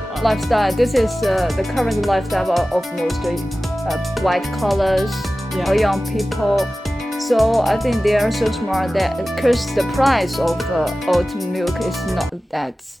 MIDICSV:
0, 0, Header, 1, 4, 480
1, 0, Start_track
1, 0, Tempo, 535714
1, 860, Time_signature, 4, 2, 24, 8
1, 11015, End_track
2, 0, Start_track
2, 0, Title_t, "Guzheng"
2, 0, Program_c, 0, 107
2, 0, Note_on_c, 0, 59, 77
2, 0, Note_on_c, 0, 62, 83
2, 0, Note_on_c, 0, 64, 74
2, 0, Note_on_c, 0, 71, 78
2, 0, Note_on_c, 0, 74, 104
2, 139, Note_off_c, 0, 62, 0
2, 142, Note_on_c, 0, 62, 80
2, 265, Note_off_c, 0, 59, 0
2, 269, Note_on_c, 0, 59, 77
2, 377, Note_off_c, 0, 71, 0
2, 381, Note_on_c, 0, 71, 86
2, 860, Note_off_c, 0, 64, 0
2, 863, Note_on_c, 0, 64, 82
2, 1098, Note_off_c, 0, 74, 0
2, 1101, Note_on_c, 0, 74, 108
2, 1336, Note_off_c, 0, 62, 0
2, 1340, Note_on_c, 0, 62, 82
2, 1465, Note_off_c, 0, 59, 0
2, 1468, Note_on_c, 0, 59, 75
2, 1577, Note_off_c, 0, 71, 0
2, 1581, Note_on_c, 0, 71, 76
2, 2056, Note_off_c, 0, 64, 0
2, 2059, Note_on_c, 0, 64, 79
2, 2292, Note_off_c, 0, 74, 0
2, 2296, Note_on_c, 0, 74, 106
2, 2534, Note_off_c, 0, 62, 0
2, 2537, Note_on_c, 0, 62, 74
2, 2663, Note_off_c, 0, 59, 0
2, 2666, Note_on_c, 0, 59, 76
2, 2773, Note_off_c, 0, 71, 0
2, 2777, Note_on_c, 0, 71, 78
2, 3254, Note_off_c, 0, 64, 0
2, 3258, Note_on_c, 0, 64, 82
2, 3493, Note_off_c, 0, 74, 0
2, 3497, Note_on_c, 0, 74, 98
2, 3732, Note_off_c, 0, 62, 0
2, 3735, Note_on_c, 0, 62, 85
2, 3865, Note_off_c, 0, 59, 0
2, 3868, Note_on_c, 0, 59, 73
2, 3973, Note_off_c, 0, 59, 0
2, 3977, Note_on_c, 0, 59, 78
2, 4455, Note_on_c, 0, 67, 97
2, 4584, Note_off_c, 0, 71, 0
2, 4588, Note_on_c, 0, 71, 72
2, 4694, Note_off_c, 0, 74, 0
2, 4698, Note_on_c, 0, 74, 95
2, 4933, Note_off_c, 0, 62, 0
2, 4937, Note_on_c, 0, 62, 82
2, 5065, Note_off_c, 0, 59, 0
2, 5069, Note_on_c, 0, 59, 77
2, 5175, Note_off_c, 0, 71, 0
2, 5178, Note_on_c, 0, 71, 75
2, 5598, Note_off_c, 0, 64, 0
2, 5659, Note_on_c, 0, 64, 87
2, 5894, Note_off_c, 0, 74, 0
2, 5897, Note_on_c, 0, 74, 97
2, 6136, Note_off_c, 0, 62, 0
2, 6139, Note_on_c, 0, 62, 88
2, 6265, Note_off_c, 0, 59, 0
2, 6268, Note_on_c, 0, 59, 78
2, 6374, Note_off_c, 0, 71, 0
2, 6377, Note_on_c, 0, 71, 75
2, 6564, Note_off_c, 0, 67, 0
2, 6855, Note_off_c, 0, 64, 0
2, 6859, Note_on_c, 0, 64, 75
2, 7096, Note_off_c, 0, 74, 0
2, 7100, Note_on_c, 0, 74, 100
2, 7334, Note_off_c, 0, 62, 0
2, 7338, Note_on_c, 0, 62, 75
2, 7466, Note_off_c, 0, 59, 0
2, 7469, Note_on_c, 0, 59, 84
2, 7574, Note_off_c, 0, 71, 0
2, 7578, Note_on_c, 0, 71, 85
2, 8057, Note_off_c, 0, 64, 0
2, 8060, Note_on_c, 0, 64, 85
2, 8296, Note_off_c, 0, 74, 0
2, 8299, Note_on_c, 0, 74, 106
2, 8536, Note_off_c, 0, 62, 0
2, 8540, Note_on_c, 0, 62, 79
2, 8666, Note_off_c, 0, 59, 0
2, 8669, Note_on_c, 0, 59, 78
2, 8775, Note_off_c, 0, 71, 0
2, 8778, Note_on_c, 0, 71, 82
2, 9254, Note_off_c, 0, 64, 0
2, 9258, Note_on_c, 0, 64, 76
2, 9497, Note_off_c, 0, 74, 0
2, 9501, Note_on_c, 0, 74, 105
2, 9736, Note_off_c, 0, 62, 0
2, 9739, Note_on_c, 0, 62, 79
2, 9866, Note_off_c, 0, 59, 0
2, 9869, Note_on_c, 0, 59, 77
2, 9978, Note_off_c, 0, 71, 0
2, 9981, Note_on_c, 0, 71, 88
2, 10455, Note_off_c, 0, 64, 0
2, 10459, Note_on_c, 0, 64, 83
2, 10693, Note_off_c, 0, 74, 0
2, 10697, Note_on_c, 0, 74, 105
2, 10937, Note_off_c, 0, 62, 0
2, 10941, Note_on_c, 0, 62, 83
2, 11015, Note_off_c, 0, 59, 0
2, 11015, Note_off_c, 0, 62, 0
2, 11015, Note_off_c, 0, 64, 0
2, 11015, Note_off_c, 0, 71, 0
2, 11015, Note_off_c, 0, 74, 0
2, 11015, End_track
3, 0, Start_track
3, 0, Title_t, "Fretless electric bass"
3, 0, Program_c, 1, 35
3, 139, Note_on_c, 1, 33, 95
3, 830, Note_off_c, 1, 33, 0
3, 864, Note_on_c, 1, 33, 100
3, 1197, Note_off_c, 1, 33, 0
3, 1233, Note_on_c, 1, 33, 97
3, 2156, Note_off_c, 1, 33, 0
3, 2304, Note_on_c, 1, 28, 82
3, 2410, Note_off_c, 1, 28, 0
3, 2782, Note_on_c, 1, 33, 99
3, 3116, Note_off_c, 1, 33, 0
3, 3149, Note_on_c, 1, 33, 92
3, 3710, Note_off_c, 1, 33, 0
3, 3742, Note_on_c, 1, 36, 97
3, 3849, Note_off_c, 1, 36, 0
3, 3979, Note_on_c, 1, 38, 90
3, 4216, Note_off_c, 1, 38, 0
3, 4221, Note_on_c, 1, 28, 89
3, 4329, Note_off_c, 1, 28, 0
3, 4350, Note_on_c, 1, 28, 91
3, 4441, Note_off_c, 1, 28, 0
3, 4460, Note_on_c, 1, 36, 99
3, 4663, Note_off_c, 1, 36, 0
3, 4700, Note_on_c, 1, 36, 98
3, 5035, Note_off_c, 1, 36, 0
3, 5070, Note_on_c, 1, 36, 94
3, 5995, Note_off_c, 1, 36, 0
3, 6140, Note_on_c, 1, 31, 90
3, 6248, Note_off_c, 1, 31, 0
3, 6623, Note_on_c, 1, 36, 106
3, 6957, Note_off_c, 1, 36, 0
3, 6987, Note_on_c, 1, 36, 96
3, 7549, Note_off_c, 1, 36, 0
3, 7581, Note_on_c, 1, 40, 100
3, 7689, Note_off_c, 1, 40, 0
3, 7818, Note_on_c, 1, 40, 94
3, 8509, Note_off_c, 1, 40, 0
3, 8542, Note_on_c, 1, 35, 104
3, 8876, Note_off_c, 1, 35, 0
3, 8905, Note_on_c, 1, 35, 101
3, 9832, Note_off_c, 1, 35, 0
3, 9983, Note_on_c, 1, 30, 91
3, 10090, Note_off_c, 1, 30, 0
3, 10463, Note_on_c, 1, 35, 102
3, 10797, Note_off_c, 1, 35, 0
3, 10827, Note_on_c, 1, 35, 102
3, 11015, Note_off_c, 1, 35, 0
3, 11015, End_track
4, 0, Start_track
4, 0, Title_t, "Drums"
4, 147, Note_on_c, 9, 82, 77
4, 237, Note_off_c, 9, 82, 0
4, 279, Note_on_c, 9, 82, 37
4, 368, Note_off_c, 9, 82, 0
4, 385, Note_on_c, 9, 36, 118
4, 385, Note_on_c, 9, 46, 68
4, 389, Note_on_c, 9, 82, 48
4, 475, Note_off_c, 9, 36, 0
4, 475, Note_off_c, 9, 46, 0
4, 479, Note_off_c, 9, 82, 0
4, 518, Note_on_c, 9, 82, 30
4, 607, Note_off_c, 9, 82, 0
4, 627, Note_on_c, 9, 82, 83
4, 717, Note_off_c, 9, 82, 0
4, 757, Note_on_c, 9, 82, 35
4, 846, Note_off_c, 9, 82, 0
4, 860, Note_on_c, 9, 46, 65
4, 865, Note_on_c, 9, 36, 107
4, 865, Note_on_c, 9, 82, 48
4, 950, Note_off_c, 9, 46, 0
4, 954, Note_off_c, 9, 36, 0
4, 954, Note_off_c, 9, 82, 0
4, 992, Note_on_c, 9, 46, 44
4, 1082, Note_off_c, 9, 46, 0
4, 1107, Note_on_c, 9, 82, 85
4, 1197, Note_off_c, 9, 82, 0
4, 1234, Note_on_c, 9, 46, 30
4, 1238, Note_on_c, 9, 82, 35
4, 1323, Note_off_c, 9, 46, 0
4, 1328, Note_off_c, 9, 82, 0
4, 1343, Note_on_c, 9, 36, 99
4, 1345, Note_on_c, 9, 46, 58
4, 1349, Note_on_c, 9, 82, 48
4, 1433, Note_off_c, 9, 36, 0
4, 1434, Note_off_c, 9, 46, 0
4, 1438, Note_off_c, 9, 82, 0
4, 1475, Note_on_c, 9, 46, 30
4, 1480, Note_on_c, 9, 82, 32
4, 1565, Note_off_c, 9, 46, 0
4, 1569, Note_off_c, 9, 82, 0
4, 1590, Note_on_c, 9, 82, 79
4, 1680, Note_off_c, 9, 82, 0
4, 1714, Note_on_c, 9, 46, 44
4, 1718, Note_on_c, 9, 82, 35
4, 1804, Note_off_c, 9, 46, 0
4, 1808, Note_off_c, 9, 82, 0
4, 1823, Note_on_c, 9, 36, 108
4, 1825, Note_on_c, 9, 37, 79
4, 1825, Note_on_c, 9, 46, 66
4, 1830, Note_on_c, 9, 82, 47
4, 1913, Note_off_c, 9, 36, 0
4, 1915, Note_off_c, 9, 37, 0
4, 1915, Note_off_c, 9, 46, 0
4, 1919, Note_off_c, 9, 82, 0
4, 2066, Note_on_c, 9, 82, 81
4, 2155, Note_off_c, 9, 82, 0
4, 2196, Note_on_c, 9, 82, 36
4, 2285, Note_off_c, 9, 82, 0
4, 2299, Note_on_c, 9, 46, 61
4, 2302, Note_on_c, 9, 36, 120
4, 2303, Note_on_c, 9, 82, 49
4, 2389, Note_off_c, 9, 46, 0
4, 2392, Note_off_c, 9, 36, 0
4, 2393, Note_off_c, 9, 82, 0
4, 2432, Note_on_c, 9, 82, 33
4, 2521, Note_off_c, 9, 82, 0
4, 2540, Note_on_c, 9, 82, 85
4, 2630, Note_off_c, 9, 82, 0
4, 2670, Note_on_c, 9, 82, 34
4, 2759, Note_off_c, 9, 82, 0
4, 2775, Note_on_c, 9, 46, 66
4, 2780, Note_on_c, 9, 82, 45
4, 2782, Note_on_c, 9, 36, 99
4, 2865, Note_off_c, 9, 46, 0
4, 2869, Note_off_c, 9, 82, 0
4, 2871, Note_off_c, 9, 36, 0
4, 2904, Note_on_c, 9, 46, 43
4, 2994, Note_off_c, 9, 46, 0
4, 3021, Note_on_c, 9, 82, 83
4, 3111, Note_off_c, 9, 82, 0
4, 3148, Note_on_c, 9, 46, 31
4, 3152, Note_on_c, 9, 82, 34
4, 3238, Note_off_c, 9, 46, 0
4, 3242, Note_off_c, 9, 82, 0
4, 3257, Note_on_c, 9, 46, 61
4, 3261, Note_on_c, 9, 36, 99
4, 3262, Note_on_c, 9, 82, 43
4, 3347, Note_off_c, 9, 46, 0
4, 3351, Note_off_c, 9, 36, 0
4, 3351, Note_off_c, 9, 82, 0
4, 3388, Note_on_c, 9, 46, 29
4, 3392, Note_on_c, 9, 82, 30
4, 3478, Note_off_c, 9, 46, 0
4, 3482, Note_off_c, 9, 82, 0
4, 3499, Note_on_c, 9, 82, 85
4, 3588, Note_off_c, 9, 82, 0
4, 3625, Note_on_c, 9, 46, 42
4, 3630, Note_on_c, 9, 82, 33
4, 3715, Note_off_c, 9, 46, 0
4, 3719, Note_off_c, 9, 82, 0
4, 3735, Note_on_c, 9, 37, 84
4, 3735, Note_on_c, 9, 46, 62
4, 3739, Note_on_c, 9, 82, 50
4, 3741, Note_on_c, 9, 36, 102
4, 3824, Note_off_c, 9, 37, 0
4, 3824, Note_off_c, 9, 46, 0
4, 3829, Note_off_c, 9, 82, 0
4, 3830, Note_off_c, 9, 36, 0
4, 3980, Note_on_c, 9, 82, 85
4, 4070, Note_off_c, 9, 82, 0
4, 4108, Note_on_c, 9, 46, 30
4, 4113, Note_on_c, 9, 82, 38
4, 4198, Note_off_c, 9, 46, 0
4, 4202, Note_off_c, 9, 82, 0
4, 4218, Note_on_c, 9, 46, 63
4, 4221, Note_on_c, 9, 36, 116
4, 4222, Note_on_c, 9, 82, 44
4, 4307, Note_off_c, 9, 46, 0
4, 4310, Note_off_c, 9, 36, 0
4, 4312, Note_off_c, 9, 82, 0
4, 4357, Note_on_c, 9, 82, 33
4, 4447, Note_off_c, 9, 82, 0
4, 4463, Note_on_c, 9, 82, 84
4, 4553, Note_off_c, 9, 82, 0
4, 4588, Note_on_c, 9, 46, 30
4, 4592, Note_on_c, 9, 82, 33
4, 4678, Note_off_c, 9, 46, 0
4, 4682, Note_off_c, 9, 82, 0
4, 4700, Note_on_c, 9, 36, 98
4, 4700, Note_on_c, 9, 46, 65
4, 4705, Note_on_c, 9, 82, 45
4, 4790, Note_off_c, 9, 36, 0
4, 4790, Note_off_c, 9, 46, 0
4, 4794, Note_off_c, 9, 82, 0
4, 4828, Note_on_c, 9, 46, 43
4, 4917, Note_off_c, 9, 46, 0
4, 4941, Note_on_c, 9, 82, 78
4, 5031, Note_off_c, 9, 82, 0
4, 5070, Note_on_c, 9, 46, 30
4, 5074, Note_on_c, 9, 82, 34
4, 5159, Note_off_c, 9, 46, 0
4, 5163, Note_off_c, 9, 82, 0
4, 5180, Note_on_c, 9, 36, 95
4, 5180, Note_on_c, 9, 46, 59
4, 5184, Note_on_c, 9, 82, 42
4, 5270, Note_off_c, 9, 36, 0
4, 5270, Note_off_c, 9, 46, 0
4, 5274, Note_off_c, 9, 82, 0
4, 5311, Note_on_c, 9, 46, 30
4, 5315, Note_on_c, 9, 82, 31
4, 5401, Note_off_c, 9, 46, 0
4, 5405, Note_off_c, 9, 82, 0
4, 5423, Note_on_c, 9, 82, 80
4, 5513, Note_off_c, 9, 82, 0
4, 5550, Note_on_c, 9, 46, 44
4, 5554, Note_on_c, 9, 82, 35
4, 5639, Note_off_c, 9, 46, 0
4, 5644, Note_off_c, 9, 82, 0
4, 5661, Note_on_c, 9, 36, 104
4, 5662, Note_on_c, 9, 37, 79
4, 5662, Note_on_c, 9, 46, 65
4, 5666, Note_on_c, 9, 82, 47
4, 5751, Note_off_c, 9, 36, 0
4, 5752, Note_off_c, 9, 37, 0
4, 5752, Note_off_c, 9, 46, 0
4, 5756, Note_off_c, 9, 82, 0
4, 5907, Note_on_c, 9, 82, 83
4, 5997, Note_off_c, 9, 82, 0
4, 6038, Note_on_c, 9, 82, 35
4, 6128, Note_off_c, 9, 82, 0
4, 6142, Note_on_c, 9, 36, 112
4, 6142, Note_on_c, 9, 46, 60
4, 6146, Note_on_c, 9, 82, 45
4, 6231, Note_off_c, 9, 36, 0
4, 6232, Note_off_c, 9, 46, 0
4, 6236, Note_off_c, 9, 82, 0
4, 6277, Note_on_c, 9, 82, 32
4, 6367, Note_off_c, 9, 82, 0
4, 6383, Note_on_c, 9, 82, 81
4, 6473, Note_off_c, 9, 82, 0
4, 6518, Note_on_c, 9, 82, 33
4, 6608, Note_off_c, 9, 82, 0
4, 6622, Note_on_c, 9, 36, 95
4, 6623, Note_on_c, 9, 46, 67
4, 6627, Note_on_c, 9, 82, 46
4, 6711, Note_off_c, 9, 36, 0
4, 6713, Note_off_c, 9, 46, 0
4, 6717, Note_off_c, 9, 82, 0
4, 6754, Note_on_c, 9, 46, 45
4, 6843, Note_off_c, 9, 46, 0
4, 6868, Note_on_c, 9, 82, 75
4, 6957, Note_off_c, 9, 82, 0
4, 6996, Note_on_c, 9, 46, 30
4, 7001, Note_on_c, 9, 82, 32
4, 7086, Note_off_c, 9, 46, 0
4, 7090, Note_off_c, 9, 82, 0
4, 7102, Note_on_c, 9, 36, 92
4, 7105, Note_on_c, 9, 46, 64
4, 7109, Note_on_c, 9, 82, 44
4, 7191, Note_off_c, 9, 36, 0
4, 7194, Note_off_c, 9, 46, 0
4, 7198, Note_off_c, 9, 82, 0
4, 7233, Note_on_c, 9, 46, 31
4, 7237, Note_on_c, 9, 82, 29
4, 7322, Note_off_c, 9, 46, 0
4, 7327, Note_off_c, 9, 82, 0
4, 7346, Note_on_c, 9, 82, 78
4, 7436, Note_off_c, 9, 82, 0
4, 7476, Note_on_c, 9, 46, 42
4, 7480, Note_on_c, 9, 82, 33
4, 7565, Note_off_c, 9, 46, 0
4, 7569, Note_off_c, 9, 82, 0
4, 7582, Note_on_c, 9, 36, 105
4, 7584, Note_on_c, 9, 37, 77
4, 7584, Note_on_c, 9, 46, 68
4, 7588, Note_on_c, 9, 82, 45
4, 7672, Note_off_c, 9, 36, 0
4, 7674, Note_off_c, 9, 37, 0
4, 7674, Note_off_c, 9, 46, 0
4, 7678, Note_off_c, 9, 82, 0
4, 7828, Note_on_c, 9, 82, 80
4, 7918, Note_off_c, 9, 82, 0
4, 7957, Note_on_c, 9, 82, 34
4, 8046, Note_off_c, 9, 82, 0
4, 8062, Note_on_c, 9, 36, 111
4, 8062, Note_on_c, 9, 46, 69
4, 8066, Note_on_c, 9, 82, 41
4, 8151, Note_off_c, 9, 36, 0
4, 8152, Note_off_c, 9, 46, 0
4, 8156, Note_off_c, 9, 82, 0
4, 8195, Note_on_c, 9, 82, 29
4, 8285, Note_off_c, 9, 82, 0
4, 8304, Note_on_c, 9, 82, 78
4, 8393, Note_off_c, 9, 82, 0
4, 8436, Note_on_c, 9, 82, 33
4, 8526, Note_off_c, 9, 82, 0
4, 8538, Note_on_c, 9, 46, 71
4, 8541, Note_on_c, 9, 36, 98
4, 8543, Note_on_c, 9, 82, 41
4, 8628, Note_off_c, 9, 46, 0
4, 8631, Note_off_c, 9, 36, 0
4, 8632, Note_off_c, 9, 82, 0
4, 8669, Note_on_c, 9, 46, 46
4, 8758, Note_off_c, 9, 46, 0
4, 8780, Note_on_c, 9, 82, 73
4, 8870, Note_off_c, 9, 82, 0
4, 8905, Note_on_c, 9, 46, 34
4, 8910, Note_on_c, 9, 82, 33
4, 8995, Note_off_c, 9, 46, 0
4, 8999, Note_off_c, 9, 82, 0
4, 9015, Note_on_c, 9, 46, 65
4, 9019, Note_on_c, 9, 82, 40
4, 9022, Note_on_c, 9, 36, 90
4, 9105, Note_off_c, 9, 46, 0
4, 9109, Note_off_c, 9, 82, 0
4, 9112, Note_off_c, 9, 36, 0
4, 9144, Note_on_c, 9, 46, 31
4, 9149, Note_on_c, 9, 82, 28
4, 9234, Note_off_c, 9, 46, 0
4, 9238, Note_off_c, 9, 82, 0
4, 9257, Note_on_c, 9, 82, 76
4, 9346, Note_off_c, 9, 82, 0
4, 9386, Note_on_c, 9, 46, 47
4, 9390, Note_on_c, 9, 82, 32
4, 9475, Note_off_c, 9, 46, 0
4, 9480, Note_off_c, 9, 82, 0
4, 9497, Note_on_c, 9, 37, 78
4, 9497, Note_on_c, 9, 46, 69
4, 9501, Note_on_c, 9, 82, 44
4, 9503, Note_on_c, 9, 36, 97
4, 9587, Note_off_c, 9, 37, 0
4, 9587, Note_off_c, 9, 46, 0
4, 9591, Note_off_c, 9, 82, 0
4, 9592, Note_off_c, 9, 36, 0
4, 9740, Note_on_c, 9, 82, 79
4, 9830, Note_off_c, 9, 82, 0
4, 9870, Note_on_c, 9, 82, 34
4, 9960, Note_off_c, 9, 82, 0
4, 9974, Note_on_c, 9, 46, 68
4, 9978, Note_on_c, 9, 82, 43
4, 9982, Note_on_c, 9, 36, 104
4, 10064, Note_off_c, 9, 46, 0
4, 10068, Note_off_c, 9, 82, 0
4, 10072, Note_off_c, 9, 36, 0
4, 10108, Note_on_c, 9, 82, 30
4, 10198, Note_off_c, 9, 82, 0
4, 10219, Note_on_c, 9, 82, 79
4, 10309, Note_off_c, 9, 82, 0
4, 10351, Note_on_c, 9, 82, 33
4, 10440, Note_off_c, 9, 82, 0
4, 10458, Note_on_c, 9, 46, 69
4, 10462, Note_on_c, 9, 36, 103
4, 10462, Note_on_c, 9, 82, 47
4, 10547, Note_off_c, 9, 46, 0
4, 10552, Note_off_c, 9, 36, 0
4, 10552, Note_off_c, 9, 82, 0
4, 10585, Note_on_c, 9, 46, 49
4, 10675, Note_off_c, 9, 46, 0
4, 10698, Note_on_c, 9, 82, 78
4, 10788, Note_off_c, 9, 82, 0
4, 10825, Note_on_c, 9, 46, 33
4, 10829, Note_on_c, 9, 82, 33
4, 10914, Note_off_c, 9, 46, 0
4, 10918, Note_off_c, 9, 82, 0
4, 10936, Note_on_c, 9, 46, 68
4, 10940, Note_on_c, 9, 82, 41
4, 10942, Note_on_c, 9, 36, 98
4, 11015, Note_off_c, 9, 36, 0
4, 11015, Note_off_c, 9, 46, 0
4, 11015, Note_off_c, 9, 82, 0
4, 11015, End_track
0, 0, End_of_file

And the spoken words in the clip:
Um, lifestyle. This is uh, the current lifestyle of, of most uh, white collars Yeah. or young people. So I think they are so smart that because the price of uh, oat milk is not that